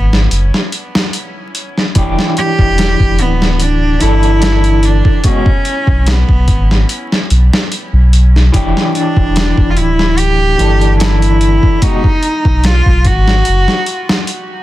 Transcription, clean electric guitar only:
1.95 E3 D4 G4
4.00 E3 D4 A4
5.24 B2 G#3 F#4
8.52 E3 D4 G4
10.58 E3 D4 A4
11.82 B2 G#3 F#4

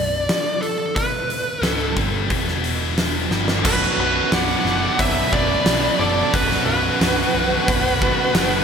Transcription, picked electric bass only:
Already playing: B0
1.62 C#1
1.96 G1
2.30 E1
3.31 G1
3.65 B0
3.98 B0
4.32 B0
4.65 F#1
4.99 B0
5.33 B0
5.65 B1
5.99 F#1
6.34 B0
6.66 B0
7.01 B0
7.35 B0
7.68 B0
8.35 F#1

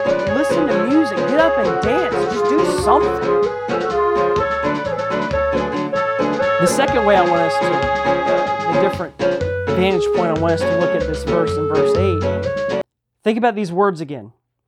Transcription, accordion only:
0.09 B4
0.28 G#4
0.52 G#4
0.72 A4
0.93 G#4
1.20 G#4
1.38 G#4
1.66 F#4
1.86 G#4
2.13 F4 F#4
2.24 F#4
2.35 F4
2.60 D4
2.81 F4
3.04 F#4
3.24 F4
3.45 G#4
3.69 F#4 G#4
3.79 F#4
3.90 F4
4.36 A4
4.64 B4
4.85 A4
4.89 G#4
4.96 A4
5.11 B4
5.32 A4
5.57 G#4
5.93 A4
6.19 G#4
6.39 A4
6.65 G#4
6.84 G#4

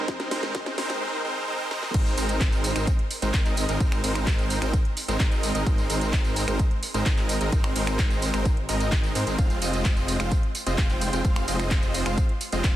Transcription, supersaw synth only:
0.08 G#3 C4 D#4 A#4 C5
0.32 G#3 C4 D#4 A#4 C5
0.55 G#3 C4 D#4 A#4 C5
0.78 G#3 C4 D#4 A#4 C5
1.01 G#3 C4 D#4 A#4 C5
1.25 G#3 C4 D#4 A#4 C5
1.48 G#3 C4 D#4 A#4 C5
1.71 G#3 C4 D#4 A#4 C5
1.94 G#3 C4 D#4 A#4 C5
2.18 G#3 C4 D#4 A#4 C5
2.76 G#3 C4 D#4 A#4 C5
3.22 G#3 C4 D#4 A#4 C5
3.34 G#3 C4 D#4 A#4 C5
3.45 G#3 C4 D#4 A#4 D#5
3.69 G#3 C4 D#4 A#4 D#5
3.80 G#3 C4 D#4 A#4 C5
4.04 G#3 C4 D#4 A#4 C5
4.62 G#3 C4 D#4 A#4 C5
5.08 G#3 C4 D#4 A#4 C5
5.20 G#3 C4 D#4 A#4 C5
5.31 G#3 C4 D#4 A#4 D#5
5.55 G#3 C4 D#4 A#4 D#5
5.66 G#3 C4 D#4 A#4 C5
5.90 G#3 C4 D#4 A#4 C5
6.48 G#3 C4 D#4 A#4 C5
6.94 G#3 C4 D#4 A#4 C5
7.06 G#3 C4 D#4 A#4 C5
7.18 G#3 C4 D#4 A#4 D#5
7.41 G#3 C4 D#4 A#4 D#5
7.52 G#3 C4 D#4 A#4 C5
7.76 G#3 C4 D#4 A#4 C5
8.34 G#3 C4 D#4 A#4 C5
8.69 G#3 C4 D#4 A#4 D#5
9.15 G#3 C4 D#4 A#4 C5
9.27 G#3 C4 D#4 A#4 C5
9.38 G#3 C4 F4 C5 F5
9.62 G#3 C4 F4 C5 D#5
10.20 G#3 C4 F4 C5 F5
10.66 G#3 C4 F4 C5 D#5
10.78 G#3 C4 F4 C5 F5
10.90 G#3 C4 F4 C5 G5
11.13 G#3 C4 F4 C5 G5
11.25 G#3 C4 F4 C5 F5
11.48 G#3 C4 F4 C5 D#5
12.06 G#3 C4 F4 C5 F5
12.53 G#3 C4 F4 C5 D#5
12.64 G#3 C4 F4 C5 F5

